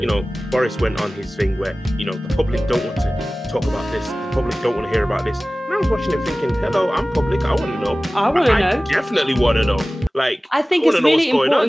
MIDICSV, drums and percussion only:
0, 0, Header, 1, 2, 480
1, 0, Start_track
1, 0, Tempo, 882353
1, 49, Time_signature, 4, 2, 24, 8
1, 5478, End_track
2, 0, Start_track
2, 0, Title_t, "Drums"
2, 47, Note_on_c, 9, 64, 68
2, 50, Note_on_c, 9, 36, 113
2, 52, Note_on_c, 9, 42, 77
2, 102, Note_off_c, 9, 64, 0
2, 104, Note_off_c, 9, 36, 0
2, 107, Note_off_c, 9, 42, 0
2, 191, Note_on_c, 9, 42, 35
2, 192, Note_on_c, 9, 38, 33
2, 245, Note_off_c, 9, 42, 0
2, 246, Note_off_c, 9, 38, 0
2, 283, Note_on_c, 9, 42, 71
2, 337, Note_off_c, 9, 42, 0
2, 422, Note_on_c, 9, 63, 48
2, 430, Note_on_c, 9, 36, 96
2, 433, Note_on_c, 9, 42, 39
2, 477, Note_off_c, 9, 63, 0
2, 485, Note_off_c, 9, 36, 0
2, 487, Note_off_c, 9, 42, 0
2, 528, Note_on_c, 9, 62, 29
2, 531, Note_on_c, 9, 42, 90
2, 537, Note_on_c, 9, 39, 97
2, 539, Note_on_c, 9, 38, 123
2, 582, Note_off_c, 9, 62, 0
2, 585, Note_off_c, 9, 42, 0
2, 592, Note_off_c, 9, 39, 0
2, 593, Note_off_c, 9, 38, 0
2, 667, Note_on_c, 9, 63, 51
2, 669, Note_on_c, 9, 42, 31
2, 721, Note_off_c, 9, 63, 0
2, 723, Note_off_c, 9, 42, 0
2, 760, Note_on_c, 9, 62, 28
2, 760, Note_on_c, 9, 64, 60
2, 763, Note_on_c, 9, 42, 54
2, 769, Note_on_c, 9, 36, 79
2, 814, Note_off_c, 9, 62, 0
2, 814, Note_off_c, 9, 64, 0
2, 817, Note_off_c, 9, 42, 0
2, 823, Note_off_c, 9, 36, 0
2, 898, Note_on_c, 9, 42, 43
2, 953, Note_off_c, 9, 42, 0
2, 1007, Note_on_c, 9, 36, 84
2, 1019, Note_on_c, 9, 42, 81
2, 1062, Note_off_c, 9, 36, 0
2, 1073, Note_off_c, 9, 42, 0
2, 1155, Note_on_c, 9, 42, 33
2, 1209, Note_off_c, 9, 42, 0
2, 1251, Note_on_c, 9, 36, 93
2, 1258, Note_on_c, 9, 42, 61
2, 1305, Note_off_c, 9, 36, 0
2, 1312, Note_off_c, 9, 42, 0
2, 1378, Note_on_c, 9, 63, 68
2, 1400, Note_on_c, 9, 42, 48
2, 1433, Note_off_c, 9, 63, 0
2, 1455, Note_off_c, 9, 42, 0
2, 1485, Note_on_c, 9, 42, 79
2, 1486, Note_on_c, 9, 62, 28
2, 1497, Note_on_c, 9, 39, 88
2, 1498, Note_on_c, 9, 38, 116
2, 1540, Note_off_c, 9, 42, 0
2, 1540, Note_off_c, 9, 62, 0
2, 1551, Note_off_c, 9, 39, 0
2, 1553, Note_off_c, 9, 38, 0
2, 1613, Note_on_c, 9, 36, 94
2, 1623, Note_on_c, 9, 63, 60
2, 1642, Note_on_c, 9, 42, 35
2, 1668, Note_off_c, 9, 36, 0
2, 1677, Note_off_c, 9, 63, 0
2, 1696, Note_off_c, 9, 42, 0
2, 1723, Note_on_c, 9, 62, 31
2, 1723, Note_on_c, 9, 64, 73
2, 1745, Note_on_c, 9, 38, 32
2, 1746, Note_on_c, 9, 46, 42
2, 1777, Note_off_c, 9, 62, 0
2, 1777, Note_off_c, 9, 64, 0
2, 1799, Note_off_c, 9, 38, 0
2, 1800, Note_off_c, 9, 46, 0
2, 1874, Note_on_c, 9, 42, 43
2, 1929, Note_off_c, 9, 42, 0
2, 1970, Note_on_c, 9, 36, 107
2, 1970, Note_on_c, 9, 49, 88
2, 1973, Note_on_c, 9, 42, 71
2, 2024, Note_off_c, 9, 36, 0
2, 2025, Note_off_c, 9, 49, 0
2, 2028, Note_off_c, 9, 42, 0
2, 2111, Note_on_c, 9, 42, 31
2, 2112, Note_on_c, 9, 38, 31
2, 2165, Note_off_c, 9, 42, 0
2, 2167, Note_off_c, 9, 38, 0
2, 2204, Note_on_c, 9, 42, 75
2, 2205, Note_on_c, 9, 62, 25
2, 2259, Note_off_c, 9, 42, 0
2, 2260, Note_off_c, 9, 62, 0
2, 2340, Note_on_c, 9, 63, 40
2, 2352, Note_on_c, 9, 36, 92
2, 2357, Note_on_c, 9, 42, 40
2, 2395, Note_off_c, 9, 63, 0
2, 2406, Note_off_c, 9, 36, 0
2, 2411, Note_off_c, 9, 42, 0
2, 2455, Note_on_c, 9, 42, 84
2, 2462, Note_on_c, 9, 39, 87
2, 2463, Note_on_c, 9, 38, 114
2, 2510, Note_off_c, 9, 42, 0
2, 2516, Note_off_c, 9, 39, 0
2, 2517, Note_off_c, 9, 38, 0
2, 2589, Note_on_c, 9, 63, 53
2, 2643, Note_off_c, 9, 63, 0
2, 2682, Note_on_c, 9, 64, 55
2, 2686, Note_on_c, 9, 42, 54
2, 2691, Note_on_c, 9, 36, 70
2, 2736, Note_off_c, 9, 64, 0
2, 2741, Note_off_c, 9, 42, 0
2, 2746, Note_off_c, 9, 36, 0
2, 2823, Note_on_c, 9, 42, 41
2, 2877, Note_off_c, 9, 42, 0
2, 2932, Note_on_c, 9, 62, 23
2, 2940, Note_on_c, 9, 42, 78
2, 2986, Note_off_c, 9, 62, 0
2, 2994, Note_off_c, 9, 42, 0
2, 3168, Note_on_c, 9, 62, 29
2, 3171, Note_on_c, 9, 36, 90
2, 3178, Note_on_c, 9, 42, 60
2, 3223, Note_off_c, 9, 62, 0
2, 3226, Note_off_c, 9, 36, 0
2, 3233, Note_off_c, 9, 42, 0
2, 3300, Note_on_c, 9, 63, 63
2, 3320, Note_on_c, 9, 42, 47
2, 3354, Note_off_c, 9, 63, 0
2, 3374, Note_off_c, 9, 42, 0
2, 3404, Note_on_c, 9, 42, 73
2, 3416, Note_on_c, 9, 39, 87
2, 3417, Note_on_c, 9, 38, 110
2, 3459, Note_off_c, 9, 42, 0
2, 3470, Note_off_c, 9, 39, 0
2, 3472, Note_off_c, 9, 38, 0
2, 3533, Note_on_c, 9, 36, 89
2, 3543, Note_on_c, 9, 63, 55
2, 3560, Note_on_c, 9, 42, 31
2, 3587, Note_off_c, 9, 36, 0
2, 3597, Note_off_c, 9, 63, 0
2, 3614, Note_off_c, 9, 42, 0
2, 3644, Note_on_c, 9, 64, 69
2, 3661, Note_on_c, 9, 42, 61
2, 3699, Note_off_c, 9, 64, 0
2, 3715, Note_off_c, 9, 42, 0
2, 3792, Note_on_c, 9, 42, 41
2, 3847, Note_off_c, 9, 42, 0
2, 3889, Note_on_c, 9, 36, 104
2, 3889, Note_on_c, 9, 62, 30
2, 3890, Note_on_c, 9, 42, 76
2, 3944, Note_off_c, 9, 36, 0
2, 3944, Note_off_c, 9, 42, 0
2, 3944, Note_off_c, 9, 62, 0
2, 4028, Note_on_c, 9, 42, 31
2, 4030, Note_on_c, 9, 38, 32
2, 4083, Note_off_c, 9, 42, 0
2, 4084, Note_off_c, 9, 38, 0
2, 4120, Note_on_c, 9, 42, 75
2, 4175, Note_off_c, 9, 42, 0
2, 4264, Note_on_c, 9, 63, 46
2, 4273, Note_on_c, 9, 42, 42
2, 4319, Note_off_c, 9, 63, 0
2, 4327, Note_off_c, 9, 42, 0
2, 4371, Note_on_c, 9, 42, 84
2, 4377, Note_on_c, 9, 39, 84
2, 4379, Note_on_c, 9, 38, 117
2, 4425, Note_off_c, 9, 42, 0
2, 4432, Note_off_c, 9, 39, 0
2, 4433, Note_off_c, 9, 38, 0
2, 4510, Note_on_c, 9, 63, 53
2, 4564, Note_off_c, 9, 63, 0
2, 4603, Note_on_c, 9, 42, 53
2, 4606, Note_on_c, 9, 62, 26
2, 4606, Note_on_c, 9, 64, 60
2, 4610, Note_on_c, 9, 36, 74
2, 4657, Note_off_c, 9, 42, 0
2, 4661, Note_off_c, 9, 62, 0
2, 4661, Note_off_c, 9, 64, 0
2, 4664, Note_off_c, 9, 36, 0
2, 4741, Note_on_c, 9, 42, 40
2, 4795, Note_off_c, 9, 42, 0
2, 4855, Note_on_c, 9, 62, 25
2, 4857, Note_on_c, 9, 42, 80
2, 4909, Note_off_c, 9, 62, 0
2, 4912, Note_off_c, 9, 42, 0
2, 5091, Note_on_c, 9, 36, 87
2, 5092, Note_on_c, 9, 62, 30
2, 5098, Note_on_c, 9, 42, 61
2, 5145, Note_off_c, 9, 36, 0
2, 5146, Note_off_c, 9, 62, 0
2, 5152, Note_off_c, 9, 42, 0
2, 5229, Note_on_c, 9, 63, 63
2, 5239, Note_on_c, 9, 42, 45
2, 5283, Note_off_c, 9, 63, 0
2, 5293, Note_off_c, 9, 42, 0
2, 5323, Note_on_c, 9, 42, 66
2, 5334, Note_on_c, 9, 39, 93
2, 5336, Note_on_c, 9, 38, 116
2, 5377, Note_off_c, 9, 42, 0
2, 5389, Note_off_c, 9, 39, 0
2, 5390, Note_off_c, 9, 38, 0
2, 5451, Note_on_c, 9, 36, 81
2, 5478, Note_off_c, 9, 36, 0
2, 5478, End_track
0, 0, End_of_file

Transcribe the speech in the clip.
you know Boris went on his thing where you know the public don't want to talk about this, the public don't want to hear about this, and I was watching it thinking, "Hello, I'm public. I want to know. I want to I know. definitely want to know." Like, I think I it's wanna know what's really going on.